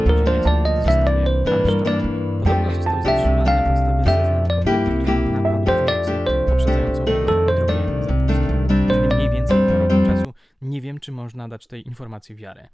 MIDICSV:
0, 0, Header, 1, 5, 480
1, 0, Start_track
1, 0, Key_signature, -1, "major"
1, 0, Tempo, 401338
1, 1015, Time_signature, 4, 2, 24, 8
1, 12255, End_track
2, 0, Start_track
2, 0, Title_t, "Grand piano"
2, 0, Program_c, 0, 0
2, 0, Control_c, 0, 64, 127
2, 0, Note_on_c, 0, 76, 52
2, 0, Note_on_c, 0, 79, 39
2, 186, Note_off_c, 0, 76, 0
2, 350, Note_off_c, 0, 79, 0
2, 541, Note_on_c, 0, 81, 53
2, 1031, Control_c, 0, 64, 0
2, 1210, Note_off_c, 0, 81, 0
2, 2944, Note_on_c, 0, 79, 57
2, 3188, Control_c, 0, 64, 127
2, 3424, Note_on_c, 0, 81, 66
2, 4028, Note_off_c, 0, 79, 0
2, 4508, Note_off_c, 0, 81, 0
2, 5827, Control_c, 0, 64, 0
2, 6002, Control_c, 0, 64, 127
2, 6516, Note_on_c, 0, 76, 52
2, 6787, Control_c, 0, 64, 0
2, 6970, Note_off_c, 0, 76, 0
2, 6984, Control_c, 0, 64, 127
2, 8707, Control_c, 0, 64, 0
2, 12255, End_track
3, 0, Start_track
3, 0, Title_t, "Tine electric piano"
3, 0, Program_c, 1, 4
3, 113, Note_on_c, 1, 70, 77
3, 318, Note_off_c, 1, 70, 0
3, 326, Note_on_c, 1, 72, 87
3, 544, Note_off_c, 1, 72, 0
3, 567, Note_on_c, 1, 74, 72
3, 781, Note_on_c, 1, 75, 71
3, 784, Note_off_c, 1, 74, 0
3, 1011, Note_off_c, 1, 75, 0
3, 1053, Note_on_c, 1, 76, 94
3, 1267, Note_off_c, 1, 76, 0
3, 1276, Note_on_c, 1, 74, 90
3, 1498, Note_off_c, 1, 74, 0
3, 1511, Note_on_c, 1, 72, 62
3, 1736, Note_off_c, 1, 72, 0
3, 1761, Note_on_c, 1, 71, 69
3, 1981, Note_off_c, 1, 71, 0
3, 2016, Note_on_c, 1, 70, 74
3, 2228, Note_off_c, 1, 70, 0
3, 2242, Note_on_c, 1, 74, 91
3, 2377, Note_off_c, 1, 74, 0
3, 3685, Note_on_c, 1, 76, 80
3, 4116, Note_off_c, 1, 76, 0
3, 4159, Note_on_c, 1, 77, 93
3, 4817, Note_off_c, 1, 77, 0
3, 4878, Note_on_c, 1, 76, 78
3, 5312, Note_off_c, 1, 76, 0
3, 5380, Note_on_c, 1, 74, 73
3, 5510, Note_off_c, 1, 74, 0
3, 6800, Note_on_c, 1, 72, 97
3, 7010, Note_off_c, 1, 72, 0
3, 7035, Note_on_c, 1, 74, 110
3, 7494, Note_on_c, 1, 72, 82
3, 7517, Note_off_c, 1, 74, 0
3, 8457, Note_on_c, 1, 69, 65
3, 8482, Note_off_c, 1, 72, 0
3, 8695, Note_off_c, 1, 69, 0
3, 8709, Note_on_c, 1, 69, 87
3, 8948, Note_off_c, 1, 69, 0
3, 8950, Note_on_c, 1, 72, 86
3, 9188, Note_off_c, 1, 72, 0
3, 9198, Note_on_c, 1, 74, 73
3, 10098, Note_off_c, 1, 74, 0
3, 10645, Note_on_c, 1, 72, 90
3, 10876, Note_off_c, 1, 72, 0
3, 10895, Note_on_c, 1, 74, 93
3, 11368, Note_off_c, 1, 74, 0
3, 11371, Note_on_c, 1, 72, 82
3, 12255, Note_off_c, 1, 72, 0
3, 12255, End_track
4, 0, Start_track
4, 0, Title_t, "Nylon-string guitar"
4, 0, Program_c, 2, 24
4, 0, Note_on_c, 2, 53, 63
4, 0, Note_on_c, 2, 58, 54
4, 0, Note_on_c, 2, 62, 57
4, 74, Note_on_c, 2, 50, 51
4, 256, Note_off_c, 2, 53, 0
4, 259, Note_off_c, 2, 58, 0
4, 261, Note_off_c, 2, 62, 0
4, 306, Note_on_c, 2, 53, 58
4, 314, Note_on_c, 2, 58, 56
4, 320, Note_on_c, 2, 62, 58
4, 982, Note_off_c, 2, 53, 0
4, 986, Note_off_c, 2, 58, 0
4, 989, Note_off_c, 2, 62, 0
4, 1000, Note_off_c, 2, 50, 0
4, 1024, Note_on_c, 2, 48, 42
4, 1029, Note_on_c, 2, 52, 46
4, 1030, Note_on_c, 2, 58, 50
4, 1039, Note_on_c, 2, 62, 55
4, 1701, Note_off_c, 2, 52, 0
4, 1704, Note_off_c, 2, 58, 0
4, 1705, Note_off_c, 2, 62, 0
4, 1746, Note_on_c, 2, 52, 52
4, 1750, Note_on_c, 2, 58, 51
4, 1759, Note_on_c, 2, 62, 62
4, 1956, Note_off_c, 2, 48, 0
4, 1977, Note_on_c, 2, 43, 53
4, 2181, Note_off_c, 2, 52, 0
4, 2184, Note_off_c, 2, 58, 0
4, 2186, Note_off_c, 2, 62, 0
4, 2210, Note_on_c, 2, 52, 58
4, 2219, Note_on_c, 2, 58, 60
4, 2220, Note_on_c, 2, 62, 65
4, 2893, Note_off_c, 2, 52, 0
4, 2897, Note_off_c, 2, 62, 0
4, 2898, Note_off_c, 2, 58, 0
4, 2911, Note_off_c, 2, 43, 0
4, 2939, Note_on_c, 2, 53, 43
4, 2946, Note_on_c, 2, 57, 54
4, 2946, Note_on_c, 2, 62, 49
4, 2953, Note_on_c, 2, 67, 60
4, 3415, Note_off_c, 2, 57, 0
4, 3417, Note_off_c, 2, 62, 0
4, 3420, Note_off_c, 2, 67, 0
4, 3643, Note_on_c, 2, 57, 59
4, 3647, Note_on_c, 2, 62, 65
4, 3658, Note_on_c, 2, 67, 60
4, 3872, Note_off_c, 2, 53, 0
4, 3900, Note_on_c, 2, 48, 53
4, 4089, Note_off_c, 2, 57, 0
4, 4091, Note_off_c, 2, 62, 0
4, 4097, Note_off_c, 2, 67, 0
4, 4130, Note_on_c, 2, 57, 54
4, 4136, Note_on_c, 2, 62, 57
4, 4140, Note_on_c, 2, 67, 63
4, 4814, Note_off_c, 2, 57, 0
4, 4815, Note_off_c, 2, 62, 0
4, 4815, Note_off_c, 2, 67, 0
4, 4832, Note_off_c, 2, 48, 0
4, 4845, Note_on_c, 2, 53, 50
4, 4851, Note_on_c, 2, 57, 43
4, 4855, Note_on_c, 2, 62, 52
4, 4861, Note_on_c, 2, 67, 54
4, 5329, Note_off_c, 2, 57, 0
4, 5329, Note_off_c, 2, 62, 0
4, 5334, Note_off_c, 2, 67, 0
4, 5578, Note_on_c, 2, 64, 64
4, 5580, Note_on_c, 2, 58, 63
4, 5582, Note_on_c, 2, 67, 72
4, 5784, Note_off_c, 2, 53, 0
4, 5823, Note_on_c, 2, 48, 51
4, 6015, Note_off_c, 2, 64, 0
4, 6017, Note_off_c, 2, 58, 0
4, 6018, Note_off_c, 2, 67, 0
4, 6060, Note_on_c, 2, 58, 60
4, 6065, Note_on_c, 2, 64, 60
4, 6077, Note_on_c, 2, 67, 64
4, 6737, Note_off_c, 2, 58, 0
4, 6740, Note_off_c, 2, 64, 0
4, 6746, Note_off_c, 2, 67, 0
4, 6753, Note_off_c, 2, 48, 0
4, 6768, Note_on_c, 2, 53, 48
4, 6770, Note_on_c, 2, 57, 45
4, 6773, Note_on_c, 2, 62, 39
4, 6778, Note_on_c, 2, 67, 52
4, 7212, Note_off_c, 2, 57, 0
4, 7215, Note_off_c, 2, 62, 0
4, 7215, Note_off_c, 2, 67, 0
4, 7259, Note_on_c, 2, 57, 54
4, 7263, Note_on_c, 2, 62, 57
4, 7268, Note_on_c, 2, 67, 64
4, 7706, Note_off_c, 2, 53, 0
4, 7732, Note_off_c, 2, 57, 0
4, 7735, Note_off_c, 2, 62, 0
4, 7736, Note_off_c, 2, 67, 0
4, 7749, Note_on_c, 2, 48, 53
4, 7977, Note_on_c, 2, 57, 61
4, 7984, Note_on_c, 2, 62, 55
4, 7986, Note_on_c, 2, 67, 58
4, 8417, Note_off_c, 2, 57, 0
4, 8419, Note_off_c, 2, 62, 0
4, 8420, Note_off_c, 2, 67, 0
4, 8450, Note_on_c, 2, 51, 58
4, 8457, Note_on_c, 2, 57, 57
4, 8460, Note_on_c, 2, 62, 56
4, 8677, Note_off_c, 2, 48, 0
4, 8709, Note_on_c, 2, 41, 50
4, 9133, Note_off_c, 2, 51, 0
4, 9136, Note_off_c, 2, 57, 0
4, 9138, Note_off_c, 2, 62, 0
4, 9181, Note_on_c, 2, 51, 57
4, 9187, Note_on_c, 2, 57, 54
4, 9187, Note_on_c, 2, 62, 58
4, 9637, Note_off_c, 2, 41, 0
4, 9654, Note_off_c, 2, 51, 0
4, 9656, Note_off_c, 2, 57, 0
4, 9657, Note_off_c, 2, 62, 0
4, 9670, Note_on_c, 2, 48, 50
4, 9903, Note_on_c, 2, 51, 51
4, 9911, Note_on_c, 2, 57, 58
4, 9917, Note_on_c, 2, 62, 61
4, 10340, Note_off_c, 2, 51, 0
4, 10344, Note_off_c, 2, 57, 0
4, 10346, Note_off_c, 2, 62, 0
4, 10393, Note_on_c, 2, 55, 63
4, 10401, Note_on_c, 2, 60, 59
4, 10406, Note_on_c, 2, 62, 66
4, 10598, Note_off_c, 2, 48, 0
4, 10631, Note_on_c, 2, 46, 46
4, 11065, Note_off_c, 2, 55, 0
4, 11069, Note_off_c, 2, 60, 0
4, 11072, Note_off_c, 2, 62, 0
4, 11351, Note_on_c, 2, 55, 60
4, 11359, Note_on_c, 2, 60, 55
4, 11367, Note_on_c, 2, 62, 62
4, 11559, Note_off_c, 2, 46, 0
4, 11603, Note_on_c, 2, 53, 43
4, 11784, Note_off_c, 2, 55, 0
4, 11788, Note_off_c, 2, 60, 0
4, 11792, Note_off_c, 2, 62, 0
4, 11835, Note_on_c, 2, 55, 58
4, 11840, Note_on_c, 2, 60, 60
4, 11848, Note_on_c, 2, 62, 51
4, 12255, Note_off_c, 2, 53, 0
4, 12255, Note_off_c, 2, 55, 0
4, 12255, Note_off_c, 2, 60, 0
4, 12255, Note_off_c, 2, 62, 0
4, 12255, End_track
5, 0, Start_track
5, 0, Title_t, "Upright bass"
5, 0, Program_c, 3, 32
5, 69, Note_on_c, 3, 38, 91
5, 509, Note_off_c, 3, 38, 0
5, 542, Note_on_c, 3, 38, 88
5, 985, Note_off_c, 3, 38, 0
5, 1008, Note_on_c, 3, 36, 100
5, 1683, Note_off_c, 3, 36, 0
5, 1730, Note_on_c, 3, 43, 76
5, 1955, Note_off_c, 3, 43, 0
5, 1966, Note_on_c, 3, 43, 87
5, 2416, Note_off_c, 3, 43, 0
5, 2442, Note_on_c, 3, 43, 90
5, 2893, Note_off_c, 3, 43, 0
5, 2928, Note_on_c, 3, 41, 97
5, 3602, Note_off_c, 3, 41, 0
5, 3638, Note_on_c, 3, 36, 79
5, 3868, Note_off_c, 3, 36, 0
5, 3882, Note_on_c, 3, 36, 88
5, 4333, Note_off_c, 3, 36, 0
5, 4371, Note_on_c, 3, 36, 91
5, 4818, Note_off_c, 3, 36, 0
5, 4853, Note_on_c, 3, 41, 109
5, 5524, Note_off_c, 3, 41, 0
5, 5560, Note_on_c, 3, 43, 84
5, 5788, Note_off_c, 3, 43, 0
5, 5813, Note_on_c, 3, 36, 88
5, 6259, Note_off_c, 3, 36, 0
5, 6295, Note_on_c, 3, 43, 83
5, 6740, Note_off_c, 3, 43, 0
5, 6786, Note_on_c, 3, 41, 88
5, 7451, Note_off_c, 3, 41, 0
5, 7511, Note_on_c, 3, 36, 68
5, 7725, Note_off_c, 3, 36, 0
5, 7736, Note_on_c, 3, 36, 81
5, 8181, Note_off_c, 3, 36, 0
5, 8215, Note_on_c, 3, 36, 81
5, 8660, Note_off_c, 3, 36, 0
5, 8694, Note_on_c, 3, 41, 89
5, 9366, Note_off_c, 3, 41, 0
5, 9418, Note_on_c, 3, 36, 82
5, 9639, Note_off_c, 3, 36, 0
5, 9673, Note_on_c, 3, 36, 94
5, 10110, Note_off_c, 3, 36, 0
5, 10152, Note_on_c, 3, 36, 95
5, 10590, Note_off_c, 3, 36, 0
5, 10621, Note_on_c, 3, 34, 93
5, 11290, Note_off_c, 3, 34, 0
5, 11339, Note_on_c, 3, 41, 78
5, 11560, Note_off_c, 3, 41, 0
5, 11581, Note_on_c, 3, 41, 92
5, 12025, Note_off_c, 3, 41, 0
5, 12056, Note_on_c, 3, 41, 79
5, 12255, Note_off_c, 3, 41, 0
5, 12255, End_track
0, 0, End_of_file